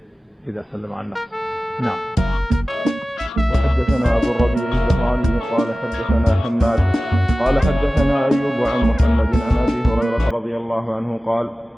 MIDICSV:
0, 0, Header, 1, 8, 480
1, 0, Start_track
1, 0, Tempo, 682594
1, 1529, Time_signature, 4, 2, 24, 8
1, 7247, End_track
2, 0, Start_track
2, 0, Title_t, "Horn section"
2, 0, Program_c, 0, 61
2, 2484, Note_on_c, 0, 76, 94
2, 2485, Note_on_c, 0, 70, 83
2, 2487, Note_on_c, 0, 73, 83
2, 5099, Note_off_c, 0, 76, 0
2, 5100, Note_off_c, 0, 70, 0
2, 5100, Note_off_c, 0, 73, 0
2, 5368, Note_on_c, 0, 80, 90
2, 5369, Note_on_c, 0, 76, 79
2, 5370, Note_on_c, 0, 73, 77
2, 7019, Note_off_c, 0, 73, 0
2, 7019, Note_off_c, 0, 76, 0
2, 7019, Note_off_c, 0, 80, 0
2, 7247, End_track
3, 0, Start_track
3, 0, Title_t, "Trumpet"
3, 0, Program_c, 1, 56
3, 811, Note_on_c, 1, 70, 103
3, 864, Note_off_c, 1, 70, 0
3, 931, Note_on_c, 1, 69, 97
3, 1265, Note_off_c, 1, 69, 0
3, 1281, Note_on_c, 1, 69, 95
3, 1508, Note_off_c, 1, 69, 0
3, 1527, Note_on_c, 1, 70, 105
3, 1751, Note_off_c, 1, 70, 0
3, 1777, Note_on_c, 1, 70, 93
3, 1830, Note_off_c, 1, 70, 0
3, 1885, Note_on_c, 1, 73, 104
3, 2222, Note_off_c, 1, 73, 0
3, 2243, Note_on_c, 1, 76, 98
3, 2298, Note_off_c, 1, 76, 0
3, 2373, Note_on_c, 1, 76, 103
3, 2823, Note_off_c, 1, 76, 0
3, 2841, Note_on_c, 1, 73, 110
3, 3180, Note_off_c, 1, 73, 0
3, 3203, Note_on_c, 1, 70, 99
3, 3658, Note_off_c, 1, 70, 0
3, 3680, Note_on_c, 1, 70, 88
3, 3798, Note_on_c, 1, 69, 93
3, 3809, Note_off_c, 1, 70, 0
3, 3925, Note_on_c, 1, 70, 92
3, 3936, Note_off_c, 1, 69, 0
3, 4458, Note_off_c, 1, 70, 0
3, 4644, Note_on_c, 1, 66, 106
3, 5358, Note_on_c, 1, 73, 110
3, 5368, Note_off_c, 1, 66, 0
3, 5832, Note_off_c, 1, 73, 0
3, 5836, Note_on_c, 1, 73, 99
3, 6316, Note_on_c, 1, 70, 87
3, 6326, Note_off_c, 1, 73, 0
3, 6556, Note_on_c, 1, 69, 107
3, 6566, Note_off_c, 1, 70, 0
3, 7043, Note_on_c, 1, 71, 94
3, 7054, Note_off_c, 1, 69, 0
3, 7247, Note_off_c, 1, 71, 0
3, 7247, End_track
4, 0, Start_track
4, 0, Title_t, "Clean electric guitar"
4, 0, Program_c, 2, 27
4, 1527, Note_on_c, 2, 58, 77
4, 1529, Note_on_c, 2, 64, 85
4, 1532, Note_on_c, 2, 68, 81
4, 1539, Note_on_c, 2, 73, 78
4, 1654, Note_off_c, 2, 58, 0
4, 1655, Note_off_c, 2, 64, 0
4, 1657, Note_off_c, 2, 68, 0
4, 1660, Note_off_c, 2, 73, 0
4, 1884, Note_on_c, 2, 68, 62
4, 1884, Note_on_c, 2, 75, 63
4, 1888, Note_on_c, 2, 58, 43
4, 1890, Note_on_c, 2, 64, 57
4, 1985, Note_off_c, 2, 68, 0
4, 1985, Note_off_c, 2, 75, 0
4, 1987, Note_off_c, 2, 58, 0
4, 1988, Note_off_c, 2, 64, 0
4, 2229, Note_on_c, 2, 58, 70
4, 2232, Note_on_c, 2, 64, 80
4, 2237, Note_on_c, 2, 68, 80
4, 2238, Note_on_c, 2, 73, 83
4, 2342, Note_off_c, 2, 73, 0
4, 2344, Note_off_c, 2, 68, 0
4, 2348, Note_off_c, 2, 64, 0
4, 2365, Note_off_c, 2, 58, 0
4, 2472, Note_on_c, 2, 58, 75
4, 2477, Note_on_c, 2, 64, 89
4, 2479, Note_on_c, 2, 68, 85
4, 2483, Note_on_c, 2, 73, 85
4, 2607, Note_off_c, 2, 58, 0
4, 2610, Note_off_c, 2, 64, 0
4, 2610, Note_off_c, 2, 68, 0
4, 2612, Note_off_c, 2, 73, 0
4, 2843, Note_on_c, 2, 73, 51
4, 2850, Note_on_c, 2, 68, 45
4, 2852, Note_on_c, 2, 64, 50
4, 2857, Note_on_c, 2, 58, 39
4, 2945, Note_off_c, 2, 73, 0
4, 2948, Note_off_c, 2, 68, 0
4, 2949, Note_off_c, 2, 64, 0
4, 2952, Note_off_c, 2, 58, 0
4, 3315, Note_on_c, 2, 73, 91
4, 3323, Note_on_c, 2, 64, 73
4, 3323, Note_on_c, 2, 68, 68
4, 3329, Note_on_c, 2, 58, 73
4, 3431, Note_off_c, 2, 58, 0
4, 3433, Note_off_c, 2, 64, 0
4, 3439, Note_off_c, 2, 68, 0
4, 3439, Note_on_c, 2, 58, 84
4, 3441, Note_off_c, 2, 73, 0
4, 3442, Note_on_c, 2, 64, 87
4, 3447, Note_on_c, 2, 68, 81
4, 3449, Note_on_c, 2, 73, 80
4, 3570, Note_off_c, 2, 58, 0
4, 3572, Note_off_c, 2, 64, 0
4, 3575, Note_off_c, 2, 68, 0
4, 3575, Note_off_c, 2, 73, 0
4, 3802, Note_on_c, 2, 73, 62
4, 3808, Note_on_c, 2, 64, 58
4, 3808, Note_on_c, 2, 68, 58
4, 3815, Note_on_c, 2, 58, 48
4, 3905, Note_off_c, 2, 73, 0
4, 3908, Note_off_c, 2, 64, 0
4, 3908, Note_off_c, 2, 68, 0
4, 3911, Note_off_c, 2, 58, 0
4, 4173, Note_on_c, 2, 58, 69
4, 4178, Note_on_c, 2, 68, 78
4, 4179, Note_on_c, 2, 64, 66
4, 4183, Note_on_c, 2, 73, 64
4, 4280, Note_off_c, 2, 73, 0
4, 4284, Note_off_c, 2, 68, 0
4, 4287, Note_off_c, 2, 64, 0
4, 4298, Note_off_c, 2, 58, 0
4, 4411, Note_on_c, 2, 58, 79
4, 4414, Note_on_c, 2, 64, 75
4, 4419, Note_on_c, 2, 68, 81
4, 4421, Note_on_c, 2, 73, 94
4, 4536, Note_off_c, 2, 58, 0
4, 4538, Note_off_c, 2, 64, 0
4, 4540, Note_off_c, 2, 68, 0
4, 4541, Note_off_c, 2, 73, 0
4, 4770, Note_on_c, 2, 73, 52
4, 4773, Note_on_c, 2, 68, 53
4, 4776, Note_on_c, 2, 64, 51
4, 4777, Note_on_c, 2, 58, 47
4, 4869, Note_off_c, 2, 73, 0
4, 4870, Note_off_c, 2, 68, 0
4, 4872, Note_off_c, 2, 58, 0
4, 4872, Note_off_c, 2, 64, 0
4, 4886, Note_on_c, 2, 58, 92
4, 4891, Note_on_c, 2, 64, 78
4, 4892, Note_on_c, 2, 68, 88
4, 4895, Note_on_c, 2, 73, 95
4, 5014, Note_off_c, 2, 58, 0
4, 5016, Note_off_c, 2, 64, 0
4, 5017, Note_off_c, 2, 68, 0
4, 5019, Note_off_c, 2, 73, 0
4, 5249, Note_on_c, 2, 75, 70
4, 5251, Note_on_c, 2, 68, 59
4, 5252, Note_on_c, 2, 64, 57
4, 5257, Note_on_c, 2, 58, 48
4, 5348, Note_off_c, 2, 75, 0
4, 5349, Note_off_c, 2, 68, 0
4, 5350, Note_off_c, 2, 64, 0
4, 5352, Note_off_c, 2, 58, 0
4, 5365, Note_on_c, 2, 58, 71
4, 5369, Note_on_c, 2, 64, 76
4, 5372, Note_on_c, 2, 68, 85
4, 5377, Note_on_c, 2, 73, 85
4, 5493, Note_off_c, 2, 58, 0
4, 5495, Note_off_c, 2, 64, 0
4, 5497, Note_off_c, 2, 68, 0
4, 5499, Note_off_c, 2, 73, 0
4, 5731, Note_on_c, 2, 75, 69
4, 5736, Note_on_c, 2, 64, 53
4, 5736, Note_on_c, 2, 68, 56
4, 5741, Note_on_c, 2, 58, 46
4, 5829, Note_off_c, 2, 75, 0
4, 5831, Note_off_c, 2, 64, 0
4, 5831, Note_off_c, 2, 68, 0
4, 5834, Note_off_c, 2, 58, 0
4, 6095, Note_on_c, 2, 58, 64
4, 6101, Note_on_c, 2, 64, 70
4, 6104, Note_on_c, 2, 68, 83
4, 6106, Note_on_c, 2, 73, 83
4, 6208, Note_off_c, 2, 73, 0
4, 6212, Note_off_c, 2, 68, 0
4, 6218, Note_off_c, 2, 58, 0
4, 6218, Note_off_c, 2, 64, 0
4, 6336, Note_on_c, 2, 58, 82
4, 6342, Note_on_c, 2, 68, 87
4, 6343, Note_on_c, 2, 64, 85
4, 6346, Note_on_c, 2, 73, 78
4, 6458, Note_off_c, 2, 58, 0
4, 6461, Note_off_c, 2, 68, 0
4, 6462, Note_off_c, 2, 64, 0
4, 6463, Note_off_c, 2, 73, 0
4, 6693, Note_on_c, 2, 73, 54
4, 6696, Note_on_c, 2, 68, 52
4, 6698, Note_on_c, 2, 64, 46
4, 6705, Note_on_c, 2, 58, 42
4, 6789, Note_off_c, 2, 73, 0
4, 6790, Note_off_c, 2, 68, 0
4, 6791, Note_off_c, 2, 64, 0
4, 6795, Note_off_c, 2, 58, 0
4, 7169, Note_on_c, 2, 73, 88
4, 7173, Note_on_c, 2, 68, 72
4, 7176, Note_on_c, 2, 64, 80
4, 7178, Note_on_c, 2, 58, 66
4, 7247, Note_off_c, 2, 58, 0
4, 7247, Note_off_c, 2, 64, 0
4, 7247, Note_off_c, 2, 68, 0
4, 7247, Note_off_c, 2, 73, 0
4, 7247, End_track
5, 0, Start_track
5, 0, Title_t, "Clean electric guitar"
5, 0, Program_c, 3, 27
5, 1527, Note_on_c, 3, 54, 86
5, 1612, Note_off_c, 3, 54, 0
5, 1760, Note_on_c, 3, 58, 81
5, 1847, Note_off_c, 3, 58, 0
5, 2003, Note_on_c, 3, 58, 72
5, 2089, Note_off_c, 3, 58, 0
5, 2363, Note_on_c, 3, 57, 77
5, 2449, Note_off_c, 3, 57, 0
5, 2726, Note_on_c, 3, 57, 74
5, 2811, Note_off_c, 3, 57, 0
5, 3093, Note_on_c, 3, 58, 74
5, 3176, Note_off_c, 3, 58, 0
5, 3210, Note_on_c, 3, 58, 72
5, 3294, Note_off_c, 3, 58, 0
5, 3447, Note_on_c, 3, 54, 80
5, 3532, Note_off_c, 3, 54, 0
5, 3681, Note_on_c, 3, 58, 86
5, 3768, Note_off_c, 3, 58, 0
5, 3921, Note_on_c, 3, 58, 74
5, 4008, Note_off_c, 3, 58, 0
5, 4286, Note_on_c, 3, 57, 89
5, 4371, Note_off_c, 3, 57, 0
5, 4650, Note_on_c, 3, 57, 76
5, 4734, Note_off_c, 3, 57, 0
5, 5009, Note_on_c, 3, 58, 69
5, 5093, Note_off_c, 3, 58, 0
5, 5129, Note_on_c, 3, 58, 66
5, 5213, Note_off_c, 3, 58, 0
5, 5368, Note_on_c, 3, 54, 90
5, 5452, Note_off_c, 3, 54, 0
5, 5610, Note_on_c, 3, 58, 76
5, 5693, Note_off_c, 3, 58, 0
5, 5850, Note_on_c, 3, 58, 67
5, 5933, Note_off_c, 3, 58, 0
5, 6207, Note_on_c, 3, 57, 83
5, 6291, Note_off_c, 3, 57, 0
5, 6573, Note_on_c, 3, 57, 75
5, 6655, Note_off_c, 3, 57, 0
5, 6932, Note_on_c, 3, 58, 74
5, 7014, Note_off_c, 3, 58, 0
5, 7047, Note_on_c, 3, 58, 70
5, 7131, Note_off_c, 3, 58, 0
5, 7247, End_track
6, 0, Start_track
6, 0, Title_t, "Analog synth bass"
6, 0, Program_c, 4, 38
6, 1530, Note_on_c, 4, 30, 116
6, 1715, Note_off_c, 4, 30, 0
6, 1771, Note_on_c, 4, 30, 89
6, 1863, Note_off_c, 4, 30, 0
6, 2253, Note_on_c, 4, 34, 51
6, 2300, Note_off_c, 4, 34, 0
6, 2372, Note_on_c, 4, 34, 96
6, 2463, Note_off_c, 4, 34, 0
6, 2495, Note_on_c, 4, 37, 99
6, 2678, Note_off_c, 4, 37, 0
6, 2853, Note_on_c, 4, 33, 84
6, 2944, Note_off_c, 4, 33, 0
6, 2971, Note_on_c, 4, 34, 45
6, 3018, Note_off_c, 4, 34, 0
6, 3092, Note_on_c, 4, 34, 74
6, 3184, Note_off_c, 4, 34, 0
6, 3325, Note_on_c, 4, 29, 102
6, 3419, Note_off_c, 4, 29, 0
6, 3447, Note_on_c, 4, 30, 92
6, 3633, Note_off_c, 4, 30, 0
6, 3687, Note_on_c, 4, 30, 100
6, 3780, Note_off_c, 4, 30, 0
6, 4163, Note_on_c, 4, 37, 46
6, 4213, Note_off_c, 4, 37, 0
6, 4281, Note_on_c, 4, 37, 92
6, 4377, Note_off_c, 4, 37, 0
6, 4409, Note_on_c, 4, 42, 104
6, 4502, Note_off_c, 4, 42, 0
6, 4646, Note_on_c, 4, 42, 48
6, 4695, Note_off_c, 4, 42, 0
6, 4770, Note_on_c, 4, 42, 99
6, 4862, Note_off_c, 4, 42, 0
6, 5005, Note_on_c, 4, 42, 97
6, 5099, Note_off_c, 4, 42, 0
6, 5244, Note_on_c, 4, 29, 83
6, 5339, Note_off_c, 4, 29, 0
6, 5363, Note_on_c, 4, 30, 103
6, 5550, Note_off_c, 4, 30, 0
6, 5604, Note_on_c, 4, 30, 95
6, 5698, Note_off_c, 4, 30, 0
6, 6080, Note_on_c, 4, 34, 46
6, 6130, Note_off_c, 4, 34, 0
6, 6201, Note_on_c, 4, 34, 93
6, 6296, Note_off_c, 4, 34, 0
6, 6325, Note_on_c, 4, 37, 108
6, 6511, Note_off_c, 4, 37, 0
6, 6684, Note_on_c, 4, 33, 85
6, 6778, Note_off_c, 4, 33, 0
6, 6806, Note_on_c, 4, 34, 42
6, 6854, Note_off_c, 4, 34, 0
6, 6922, Note_on_c, 4, 34, 86
6, 7017, Note_off_c, 4, 34, 0
6, 7157, Note_on_c, 4, 34, 93
6, 7247, Note_off_c, 4, 34, 0
6, 7247, End_track
7, 0, Start_track
7, 0, Title_t, "Muted clean electric guitar strokes"
7, 1648, Note_on_c, 9, 29, 46
7, 1719, Note_off_c, 9, 29, 0
7, 1765, Note_on_c, 9, 29, 46
7, 1835, Note_off_c, 9, 29, 0
7, 1996, Note_on_c, 9, 29, 36
7, 2067, Note_off_c, 9, 29, 0
7, 2120, Note_on_c, 9, 29, 51
7, 2190, Note_off_c, 9, 29, 0
7, 2351, Note_on_c, 9, 29, 56
7, 2421, Note_off_c, 9, 29, 0
7, 2718, Note_on_c, 9, 29, 36
7, 2789, Note_off_c, 9, 29, 0
7, 2970, Note_on_c, 9, 29, 46
7, 3040, Note_off_c, 9, 29, 0
7, 3082, Note_on_c, 9, 29, 44
7, 3152, Note_off_c, 9, 29, 0
7, 3567, Note_on_c, 9, 29, 48
7, 3637, Note_off_c, 9, 29, 0
7, 3682, Note_on_c, 9, 29, 53
7, 3753, Note_off_c, 9, 29, 0
7, 3922, Note_on_c, 9, 29, 39
7, 3992, Note_off_c, 9, 29, 0
7, 4051, Note_on_c, 9, 29, 46
7, 4121, Note_off_c, 9, 29, 0
7, 4289, Note_on_c, 9, 29, 47
7, 4359, Note_off_c, 9, 29, 0
7, 4653, Note_on_c, 9, 29, 50
7, 4723, Note_off_c, 9, 29, 0
7, 4888, Note_on_c, 9, 29, 44
7, 4958, Note_off_c, 9, 29, 0
7, 5129, Note_on_c, 9, 29, 37
7, 5199, Note_off_c, 9, 29, 0
7, 5491, Note_on_c, 9, 29, 50
7, 5562, Note_off_c, 9, 29, 0
7, 5609, Note_on_c, 9, 29, 50
7, 5679, Note_off_c, 9, 29, 0
7, 5853, Note_on_c, 9, 29, 43
7, 5924, Note_off_c, 9, 29, 0
7, 5986, Note_on_c, 9, 29, 58
7, 6056, Note_off_c, 9, 29, 0
7, 6216, Note_on_c, 9, 29, 55
7, 6286, Note_off_c, 9, 29, 0
7, 6574, Note_on_c, 9, 29, 39
7, 6644, Note_off_c, 9, 29, 0
7, 6819, Note_on_c, 9, 29, 47
7, 6889, Note_off_c, 9, 29, 0
7, 6926, Note_on_c, 9, 29, 43
7, 6996, Note_off_c, 9, 29, 0
7, 7247, End_track
8, 0, Start_track
8, 0, Title_t, "Drums"
8, 1525, Note_on_c, 9, 42, 93
8, 1529, Note_on_c, 9, 36, 124
8, 1595, Note_off_c, 9, 42, 0
8, 1599, Note_off_c, 9, 36, 0
8, 1768, Note_on_c, 9, 42, 68
8, 1769, Note_on_c, 9, 36, 97
8, 1838, Note_off_c, 9, 42, 0
8, 1840, Note_off_c, 9, 36, 0
8, 2014, Note_on_c, 9, 38, 104
8, 2014, Note_on_c, 9, 42, 84
8, 2084, Note_off_c, 9, 38, 0
8, 2084, Note_off_c, 9, 42, 0
8, 2250, Note_on_c, 9, 42, 66
8, 2255, Note_on_c, 9, 38, 31
8, 2321, Note_off_c, 9, 42, 0
8, 2325, Note_off_c, 9, 38, 0
8, 2372, Note_on_c, 9, 38, 36
8, 2443, Note_off_c, 9, 38, 0
8, 2491, Note_on_c, 9, 42, 91
8, 2493, Note_on_c, 9, 36, 101
8, 2561, Note_off_c, 9, 42, 0
8, 2563, Note_off_c, 9, 36, 0
8, 2733, Note_on_c, 9, 36, 85
8, 2735, Note_on_c, 9, 46, 75
8, 2803, Note_off_c, 9, 36, 0
8, 2805, Note_off_c, 9, 46, 0
8, 2852, Note_on_c, 9, 36, 88
8, 2852, Note_on_c, 9, 42, 51
8, 2855, Note_on_c, 9, 38, 31
8, 2922, Note_off_c, 9, 36, 0
8, 2923, Note_off_c, 9, 42, 0
8, 2926, Note_off_c, 9, 38, 0
8, 2970, Note_on_c, 9, 42, 83
8, 2972, Note_on_c, 9, 38, 94
8, 3040, Note_off_c, 9, 42, 0
8, 3043, Note_off_c, 9, 38, 0
8, 3091, Note_on_c, 9, 36, 107
8, 3161, Note_off_c, 9, 36, 0
8, 3215, Note_on_c, 9, 42, 68
8, 3285, Note_off_c, 9, 42, 0
8, 3328, Note_on_c, 9, 38, 41
8, 3398, Note_off_c, 9, 38, 0
8, 3444, Note_on_c, 9, 42, 94
8, 3448, Note_on_c, 9, 36, 126
8, 3515, Note_off_c, 9, 42, 0
8, 3518, Note_off_c, 9, 36, 0
8, 3687, Note_on_c, 9, 36, 92
8, 3688, Note_on_c, 9, 42, 66
8, 3757, Note_off_c, 9, 36, 0
8, 3758, Note_off_c, 9, 42, 0
8, 3812, Note_on_c, 9, 38, 34
8, 3882, Note_off_c, 9, 38, 0
8, 3927, Note_on_c, 9, 38, 108
8, 3927, Note_on_c, 9, 42, 70
8, 3997, Note_off_c, 9, 38, 0
8, 3997, Note_off_c, 9, 42, 0
8, 4161, Note_on_c, 9, 42, 69
8, 4231, Note_off_c, 9, 42, 0
8, 4403, Note_on_c, 9, 42, 79
8, 4408, Note_on_c, 9, 36, 92
8, 4473, Note_off_c, 9, 42, 0
8, 4478, Note_off_c, 9, 36, 0
8, 4526, Note_on_c, 9, 38, 36
8, 4596, Note_off_c, 9, 38, 0
8, 4642, Note_on_c, 9, 38, 32
8, 4642, Note_on_c, 9, 46, 66
8, 4646, Note_on_c, 9, 36, 86
8, 4712, Note_off_c, 9, 38, 0
8, 4713, Note_off_c, 9, 46, 0
8, 4717, Note_off_c, 9, 36, 0
8, 4760, Note_on_c, 9, 42, 49
8, 4766, Note_on_c, 9, 36, 88
8, 4830, Note_off_c, 9, 42, 0
8, 4837, Note_off_c, 9, 36, 0
8, 4877, Note_on_c, 9, 42, 79
8, 4880, Note_on_c, 9, 38, 103
8, 4947, Note_off_c, 9, 42, 0
8, 4950, Note_off_c, 9, 38, 0
8, 5121, Note_on_c, 9, 38, 33
8, 5121, Note_on_c, 9, 42, 69
8, 5126, Note_on_c, 9, 36, 91
8, 5192, Note_off_c, 9, 38, 0
8, 5192, Note_off_c, 9, 42, 0
8, 5197, Note_off_c, 9, 36, 0
8, 5245, Note_on_c, 9, 42, 55
8, 5315, Note_off_c, 9, 42, 0
8, 5358, Note_on_c, 9, 42, 95
8, 5364, Note_on_c, 9, 36, 120
8, 5428, Note_off_c, 9, 42, 0
8, 5434, Note_off_c, 9, 36, 0
8, 5604, Note_on_c, 9, 42, 68
8, 5605, Note_on_c, 9, 36, 80
8, 5674, Note_off_c, 9, 42, 0
8, 5675, Note_off_c, 9, 36, 0
8, 5844, Note_on_c, 9, 38, 115
8, 5844, Note_on_c, 9, 42, 82
8, 5914, Note_off_c, 9, 38, 0
8, 5914, Note_off_c, 9, 42, 0
8, 6083, Note_on_c, 9, 42, 59
8, 6088, Note_on_c, 9, 38, 32
8, 6154, Note_off_c, 9, 42, 0
8, 6158, Note_off_c, 9, 38, 0
8, 6207, Note_on_c, 9, 38, 35
8, 6277, Note_off_c, 9, 38, 0
8, 6318, Note_on_c, 9, 42, 95
8, 6326, Note_on_c, 9, 36, 97
8, 6388, Note_off_c, 9, 42, 0
8, 6397, Note_off_c, 9, 36, 0
8, 6561, Note_on_c, 9, 46, 74
8, 6565, Note_on_c, 9, 36, 84
8, 6631, Note_off_c, 9, 46, 0
8, 6635, Note_off_c, 9, 36, 0
8, 6679, Note_on_c, 9, 42, 49
8, 6682, Note_on_c, 9, 38, 31
8, 6685, Note_on_c, 9, 36, 92
8, 6750, Note_off_c, 9, 42, 0
8, 6753, Note_off_c, 9, 38, 0
8, 6755, Note_off_c, 9, 36, 0
8, 6803, Note_on_c, 9, 42, 76
8, 6806, Note_on_c, 9, 38, 104
8, 6874, Note_off_c, 9, 42, 0
8, 6876, Note_off_c, 9, 38, 0
8, 6925, Note_on_c, 9, 36, 103
8, 6925, Note_on_c, 9, 38, 38
8, 6995, Note_off_c, 9, 36, 0
8, 6995, Note_off_c, 9, 38, 0
8, 7045, Note_on_c, 9, 42, 65
8, 7116, Note_off_c, 9, 42, 0
8, 7171, Note_on_c, 9, 38, 38
8, 7171, Note_on_c, 9, 42, 47
8, 7241, Note_off_c, 9, 42, 0
8, 7242, Note_off_c, 9, 38, 0
8, 7247, End_track
0, 0, End_of_file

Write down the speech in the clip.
إذا سلم عن نقص نعم. وحدثنا أبو الربيع الزهراني قال حدثنا حماد قال حدثنا أيوب عن محمد عن أبي هريرة رضي الله عنه قال